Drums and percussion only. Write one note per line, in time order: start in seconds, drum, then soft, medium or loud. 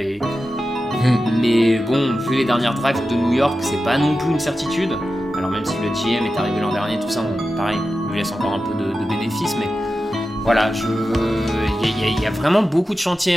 11.15 kick loud
11.15 closed hi-hat medium
11.48 closed hi-hat medium
11.67 kick medium
11.84 snare loud
11.84 closed hi-hat medium
12.17 kick medium
12.17 closed hi-hat medium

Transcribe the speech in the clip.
Et... Hmm. Mais bon, vu les dernières drafts de New York, c'est pas non plus une certitude. Alors, même si le GM est arrivé l'an dernier, tout ça, on, pareil, on lui laisse encore un peu de, bénéfices. Mais voilà, il, y a, vraiment beaucoup de chantiers.